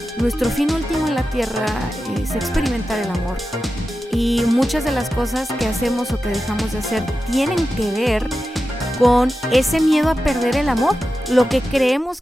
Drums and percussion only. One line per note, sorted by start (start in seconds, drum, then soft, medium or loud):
0.08 closed hi-hat medium
0.08 tambourine soft
0.19 kick loud
0.19 closed hi-hat medium
0.19 tambourine medium
0.33 closed hi-hat soft
0.33 tambourine soft
0.43 open hi-hat loud
0.43 tambourine medium
0.58 closed hi-hat medium
0.58 tambourine soft
0.69 kick loud
0.69 snare loud
0.69 closed hi-hat medium
0.69 tambourine medium
0.82 closed hi-hat soft
0.82 tambourine soft
0.93 open hi-hat medium
0.93 tambourine medium
1.07 closed hi-hat medium
1.07 tambourine soft
1.18 kick loud
1.18 closed hi-hat medium
1.18 tambourine soft
1.31 closed hi-hat soft
1.31 tambourine soft
1.42 open hi-hat loud
1.42 tambourine medium
1.56 closed hi-hat medium
1.56 tambourine soft
1.67 kick loud
1.67 snare loud
1.67 closed hi-hat medium
1.67 tambourine soft
1.80 snare soft
1.80 closed hi-hat soft
1.80 tambourine soft
1.80 high conga medium
1.92 open hi-hat medium
1.92 tambourine medium
2.05 closed hi-hat medium
2.05 tambourine soft
2.16 kick loud
2.16 closed hi-hat medium
2.16 tambourine medium
2.29 closed hi-hat soft
2.29 tambourine soft
2.29 high conga medium
2.41 open hi-hat loud
2.41 tambourine medium
2.54 closed hi-hat medium
2.54 tambourine soft
2.65 kick loud
2.65 snare loud
2.65 closed hi-hat medium
2.65 tambourine medium
2.79 closed hi-hat soft
2.79 tambourine soft
2.79 high conga medium
2.90 open hi-hat medium
2.90 tambourine medium
3.04 closed hi-hat medium
3.04 tambourine soft
3.04 high conga medium
3.15 kick loud
3.15 closed hi-hat medium
3.15 tambourine soft
3.28 closed hi-hat soft
3.28 tambourine soft
3.39 open hi-hat loud
3.39 tambourine loud
3.53 closed hi-hat medium
3.53 tambourine soft
3.63 kick loud
3.63 snare loud
3.63 closed hi-hat medium
3.63 tambourine medium
3.77 snare soft
3.77 closed hi-hat soft
3.77 tambourine soft
3.77 high conga loud
3.88 open hi-hat medium
3.88 tambourine loud
4.02 closed hi-hat medium
4.02 tambourine soft
4.13 kick loud
4.13 closed hi-hat medium
4.13 tambourine soft
4.26 closed hi-hat soft
4.26 tambourine soft
4.37 open hi-hat loud
4.37 tambourine medium
4.51 closed hi-hat medium
4.51 tambourine soft
4.62 kick loud
4.62 snare loud
4.62 closed hi-hat medium
4.62 tambourine medium
4.76 closed hi-hat soft
4.76 tambourine soft
4.87 open hi-hat medium
4.87 tambourine medium
5.00 closed hi-hat medium
5.00 tambourine soft
5.11 kick loud
5.11 closed hi-hat medium
5.11 tambourine medium
5.25 closed hi-hat soft
5.25 tambourine soft
5.36 open hi-hat loud
5.36 tambourine medium
5.49 closed hi-hat medium
5.49 tambourine soft
5.61 kick loud
5.61 snare loud
5.61 closed hi-hat medium
5.61 tambourine medium
5.73 closed hi-hat soft
5.73 tambourine soft
5.73 high conga loud
5.85 open hi-hat medium
5.85 tambourine loud
5.99 closed hi-hat medium
5.99 tambourine soft
6.10 kick loud
6.10 closed hi-hat medium
6.10 tambourine medium
6.23 closed hi-hat soft
6.23 tambourine soft
6.34 open hi-hat loud
6.34 tambourine loud
6.47 closed hi-hat medium
6.47 tambourine soft
6.59 kick loud
6.59 snare loud
6.59 closed hi-hat medium
6.59 tambourine medium
6.72 closed hi-hat soft
6.72 tambourine soft
6.72 high conga medium
6.83 open hi-hat loud
6.83 tambourine loud
6.97 closed hi-hat medium
6.97 tambourine soft
6.97 high conga loud
7.08 kick loud
7.08 closed hi-hat soft
7.08 tambourine medium
7.22 closed hi-hat soft
7.22 tambourine soft
7.33 open hi-hat loud
7.33 tambourine loud
7.46 closed hi-hat medium
7.46 tambourine soft
7.57 kick loud
7.57 snare loud
7.57 closed hi-hat medium
7.57 tambourine medium
7.71 snare soft
7.71 closed hi-hat soft
7.71 tambourine soft
7.71 high conga medium
7.82 open hi-hat loud
7.82 tambourine loud
7.95 closed hi-hat medium
7.95 tambourine soft
8.06 kick loud
8.06 closed hi-hat medium
8.06 tambourine medium
8.20 closed hi-hat soft
8.20 tambourine soft
8.31 open hi-hat loud
8.31 tambourine loud
8.45 closed hi-hat medium
8.45 tambourine soft
8.56 kick loud
8.56 snare loud
8.56 closed hi-hat medium
8.56 tambourine medium
8.69 closed hi-hat soft
8.69 tambourine soft
8.80 open hi-hat loud
8.80 tambourine medium
8.94 closed hi-hat medium
8.94 tambourine soft
9.05 kick loud
9.05 closed hi-hat soft
9.05 tambourine medium
9.18 closed hi-hat soft
9.18 tambourine soft
9.30 open hi-hat loud
9.30 tambourine loud
9.43 closed hi-hat medium
9.43 tambourine soft
9.54 kick loud
9.54 snare loud
9.54 closed hi-hat medium
9.54 tambourine medium
9.68 closed hi-hat soft
9.68 tambourine soft
9.68 high conga loud
9.79 open hi-hat loud
9.79 tambourine loud
9.92 closed hi-hat soft
9.92 tambourine soft
10.03 kick loud
10.03 closed hi-hat medium
10.03 tambourine medium
10.16 closed hi-hat soft
10.16 tambourine soft
10.16 high conga medium
10.28 open hi-hat loud
10.28 tambourine loud
10.41 closed hi-hat medium
10.41 tambourine soft
10.52 kick loud
10.52 snare loud
10.52 closed hi-hat soft
10.52 tambourine medium
10.66 closed hi-hat soft
10.66 tambourine soft
10.66 high conga medium
10.77 open hi-hat loud
10.77 tambourine loud
10.90 closed hi-hat medium
10.90 tambourine soft
10.90 high conga loud
11.01 kick loud
11.01 closed hi-hat medium
11.01 tambourine medium
11.14 closed hi-hat soft
11.14 tambourine soft
11.26 open hi-hat loud
11.26 tambourine loud
11.40 closed hi-hat soft
11.40 tambourine soft
11.51 kick loud
11.51 snare loud
11.51 closed hi-hat medium
11.51 tambourine soft
11.64 snare soft
11.64 closed hi-hat soft
11.64 tambourine soft
11.64 high conga medium
11.75 open hi-hat loud
11.75 tambourine medium
11.89 closed hi-hat soft
11.89 tambourine soft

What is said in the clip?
nuestro fin último en la tierra es experimentar el amor. Y muchas de las cosas que hacemos o que dejamos de hacer tienen que ver con ese miedo a perder el amor lo que creemos